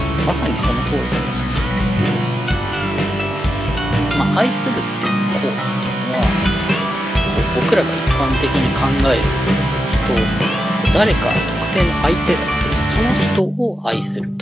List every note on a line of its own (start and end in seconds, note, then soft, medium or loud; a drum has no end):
0.00 0.51 C#2 medium
0.00 0.62 A2 medium
0.00 0.63 E3 medium
0.00 0.64 E3 medium
0.00 0.40 A3 medium
0.00 0.64 A3 medium
0.00 0.61 C#4 medium
0.00 0.65 C#4 medium
0.00 0.61 C#5 medium
0.18 0.65 E4 medium
0.18 snare loud
0.18 open hi-hat medium
0.41 0.65 A3 medium
0.63 1.21 B1 loud
0.63 1.56 B2 medium
0.63 0.87 B2 medium
0.63 1.56 F#3 medium
0.63 1.57 B3 loud
0.63 0.86 D4 medium
0.63 0.86 D5 medium
0.63 kick loud
0.63 open hi-hat medium
0.86 1.57 B2 medium
0.86 1.53 B3 medium
0.86 1.54 B4 medium
1.11 1.79 F#3 medium
1.11 snare loud
1.11 open hi-hat medium
1.34 1.53 B1 medium
1.34 2.51 B3 medium
1.48 snare soft
1.56 1.77 B1 loud
1.56 2.49 B2 medium
1.56 2.51 B2 medium
1.56 2.49 F#3 medium
1.56 2.23 B3 medium
1.56 2.50 B3 medium
1.56 2.22 B4 medium
1.56 kick loud
1.56 open hi-hat medium
1.80 2.37 B2 medium
1.80 2.26 F#3 medium
1.80 kick medium
2.03 2.51 D4 medium
2.03 snare medium
2.03 open hi-hat soft
2.27 2.51 F#3 medium
2.48 2.69 G1 loud
2.48 3.42 G2 medium
2.48 3.43 D3 medium
2.48 2.72 F#4 medium
2.48 2.73 F#5 loud
2.48 kick loud
2.48 open hi-hat medium
2.53 3.43 G3 medium
2.72 3.29 G1 medium
2.72 3.17 E4 medium
2.72 3.18 E5 loud
2.97 snare loud
2.97 open hi-hat medium
3.19 3.74 E4 medium
3.19 3.80 E5 medium
3.34 snare soft
3.43 3.63 G1 medium
3.43 4.35 G2 medium
3.43 4.35 D3 medium
3.43 4.36 G3 medium
3.43 kick loud
3.43 open hi-hat medium
3.58 snare soft
3.68 4.24 A#1 medium
3.68 kick medium
3.77 4.10 F#4 medium
3.77 4.11 F#5 medium
3.92 snare loud
3.92 open hi-hat medium
4.11 5.01 F4 medium
4.11 5.01 F5 medium
4.35 5.27 A#2 medium
4.35 5.28 F3 medium
4.35 5.29 A#3 medium
5.06 5.95 D#4 medium
5.06 5.95 D#5 medium
5.29 6.20 B2 loud
5.29 6.21 F#3 loud
5.29 6.22 B3 loud
6.22 6.41 E2 loud
6.22 6.69 E3 medium
6.22 6.69 G3 medium
6.22 6.69 B3 loud
6.22 6.71 E4 loud
6.22 kick loud
6.22 crash loud
6.45 6.64 E2 medium
6.45 6.67 G3 medium
6.45 6.67 B3 medium
6.45 6.68 B3 medium
6.45 6.69 E4 medium
6.45 6.69 B4 medium
6.45 kick medium
6.69 7.15 E3 medium
6.69 6.95 G3 loud
6.69 6.93 B3 loud
6.69 7.13 D4 medium
6.69 6.93 E4 loud
6.69 7.17 D5 loud
6.69 snare loud
6.69 open hi-hat medium
6.93 7.15 G3 medium
6.93 7.15 B3 medium
6.93 7.17 E4 medium
7.15 7.34 E2 medium
7.15 8.08 E3 medium
7.15 7.40 G3 medium
7.15 7.39 B3 medium
7.15 8.05 E4 medium
7.15 7.38 E4 medium
7.15 8.10 E5 medium
7.15 kick loud
7.15 open hi-hat medium
7.38 7.94 E2 medium
7.38 7.84 G3 medium
7.38 7.83 B3 medium
7.38 7.84 E4 medium
7.38 kick medium
7.60 8.08 E3 medium
7.60 8.06 G3 medium
7.60 8.07 B3 loud
7.60 8.10 E4 loud
7.60 snare loud
7.60 open hi-hat medium
7.84 8.07 G3 medium
7.84 8.06 B3 medium
7.84 8.09 E4 medium
8.07 8.26 C2 loud
8.07 8.52 C3 medium
8.07 8.53 E3 medium
8.07 8.53 G3 loud
8.07 8.54 C4 loud
8.07 8.55 E4 loud
8.07 8.33 D5 loud
8.07 kick loud
8.07 open hi-hat medium
8.11 8.31 D4 medium
8.30 8.68 C2 medium
8.30 8.53 G3 medium
8.30 8.55 C4 medium
8.30 9.21 C4 medium
8.30 8.56 E4 medium
8.30 9.21 C5 medium
8.30 kick medium
8.53 9.00 C3 medium
8.53 8.99 E3 medium
8.53 8.78 G3 loud
8.53 8.77 C4 loud
8.53 8.75 E4 loud
8.53 snare loud
8.53 open hi-hat medium
8.76 8.96 C2 loud
8.76 8.98 G3 medium
8.76 8.99 C4 medium
8.76 8.99 E4 medium
8.99 9.18 C2 medium
8.99 9.46 E3 medium
8.99 9.21 G3 medium
8.99 9.21 C4 medium
8.99 9.20 E4 medium
8.99 kick loud
8.99 open hi-hat medium
9.21 9.79 C2 loud
9.21 9.70 G3 medium
9.21 9.69 C4 medium
9.21 9.68 E4 medium
9.21 kick loud
9.46 9.92 C3 medium
9.46 9.92 E3 medium
9.46 9.93 G3 loud
9.46 9.93 C4 loud
9.46 9.93 E4 loud
9.46 snare loud
9.46 open hi-hat medium
9.69 9.92 G3 medium
9.69 9.92 C4 medium
9.69 9.92 E4 medium
9.93 10.12 A1 loud
9.93 10.39 A2 medium
9.93 10.40 E3 medium
9.93 10.41 A3 loud
9.93 10.40 C4 loud
9.93 10.41 E4 loud
9.93 kick loud
9.93 open hi-hat medium
10.17 10.36 A1 medium
10.17 10.40 A3 medium
10.17 10.39 B3 medium
10.17 10.41 C4 medium
10.17 10.41 E4 medium
10.17 10.41 B4 medium
10.17 kick medium
10.39 10.86 A2 medium
10.39 10.85 E3 loud
10.39 10.65 A3 loud
10.39 10.63 C4 loud
10.39 10.85 D4 medium
10.39 10.62 E4 medium
10.39 10.85 D5 loud
10.39 snare loud
10.39 open hi-hat medium
10.53 snare soft
10.63 10.85 A3 medium
10.63 10.86 C4 medium
10.63 10.86 E4 medium
10.85 11.05 A1 loud
10.85 11.33 E3 medium
10.85 11.10 A3 medium
10.85 11.10 C4 medium
10.85 11.30 E4 medium
10.85 11.09 E4 medium
10.85 11.29 E5 loud
10.85 kick loud
10.85 open hi-hat medium
11.10 11.66 A1 medium
11.10 11.56 A3 medium
11.10 11.56 C4 medium
11.10 11.54 E4 medium
11.10 kick medium
11.31 11.79 A2 medium
11.31 11.79 E3 loud
11.31 11.76 E4 medium
11.31 11.77 E5 loud
11.31 open hi-hat medium
11.35 11.79 A3 loud
11.35 11.80 C4 medium
11.35 11.80 E4 loud
11.35 snare loud
11.55 11.79 A3 medium
11.55 11.78 C4 medium
11.55 11.77 E4 medium
11.78 11.99 D2 loud
11.78 12.24 D3 loud
11.78 12.25 A3 medium
11.78 12.25 D4 medium
11.78 12.26 F#4 loud
11.78 12.47 D5 loud
11.78 kick loud
11.78 open hi-hat medium
11.82 12.46 D4 medium
12.02 12.40 D2 medium
12.02 12.27 A3 medium
12.02 12.28 D4 medium
12.02 12.29 F#4 medium
12.02 kick medium
12.25 12.69 D3 medium
12.25 12.49 A3 medium
12.25 12.48 D4 medium
12.25 12.47 F#4 loud
12.25 snare loud
12.25 open hi-hat medium
12.39 snare soft
12.48 12.69 D2 loud
12.48 12.71 A3 medium
12.48 12.71 D4 medium
12.48 13.39 D4 medium
12.48 12.71 F#4 medium
12.48 13.38 D5 medium
12.61 kick medium
12.71 12.91 D2 loud
12.71 13.18 D3 medium
12.71 12.96 A3 medium
12.71 12.95 D4 medium
12.71 12.95 F#4 medium
12.71 kick loud
12.71 open hi-hat medium
12.95 13.14 D2 loud
12.95 13.41 A3 medium
12.95 13.41 D4 medium
12.95 13.41 F#4 medium
12.95 kick medium
13.18 13.39 F#2 medium
13.18 13.41 D3 medium
13.18 13.41 A3 medium
13.18 13.41 D4 medium
13.18 13.41 F#4 loud
13.18 snare loud
13.18 open hi-hat medium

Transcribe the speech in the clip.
まさにその通りだなと思っていて、こう、まあ、愛するっていう行為っていうのは、こう、僕らが一般的に考えると、誰か特定の相手がいて、その人を愛する。